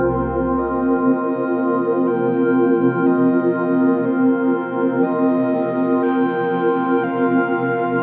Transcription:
Already playing: C4 F4 A#4 C5
0.07 C5
0.58 D#5
2.07 G5
3.06 D#5
4.05 C5
5.03 D#5
6.03 G5
7.03 F5

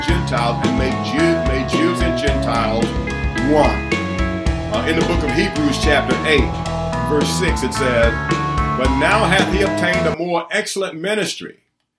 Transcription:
Already playing: C#5
0.08 C#2 C#3, kick, ride
0.35 C#2 E3, ride
0.63 G#2 A3, snare, ride
0.78 kick, snare
0.90 F#4, ride
1.18 E2 E4, ride
1.45 C#2 F#4, kick, ride
1.72 B2 C#5, snare, ride
2.00 E4, kick, ride
2.26 C#2 C#3, kick, ride
2.54 G#1 G#3, ride
2.80 C#2 B3, snare, ride
2.96 kick
3.07 C#2 G#4, ride
3.24 kick
3.36 G#1 E4, ride
3.63 C#2 G#4, kick, ride
3.91 F#2 C#5, snare, ride
4.18 E4, kick, ride
4.46 E1 E3, kick, ride
4.73 E1 B3, ride
5.00 G#1 B3, snare, ride
5.15 kick
5.28 G#4, ride
5.55 A1 A3, ride
5.83 A1 F#4, kick, ride
6.10 D#2 C#5, snare, ride
6.38 E1 E3, kick, ride
6.53 snare
6.65 E1 E3, ride
6.92 B1 B3, ride
7.20 E2 E3, snare, ride
7.48 D2 D3, kick, ride
7.75 A1 A3, ride
8.02 D2 C#4, kick, ride
8.29 D2 F#4, snare, ride
8.57 A3, kick, ride
8.85 C#2 C#3, kick, ride
9.11 C#2 E3, ride
9.38 G#2 E3, snare, ride
9.53 kick
9.66 E4, ride
9.93 E2 A3, ride

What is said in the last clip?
Gentiles and made, Jew, made Jews and Gentiles one. Uh, in the book of Hebrews, chapter 8, verse 6, it says, But now hath he obtained a more excellent ministry,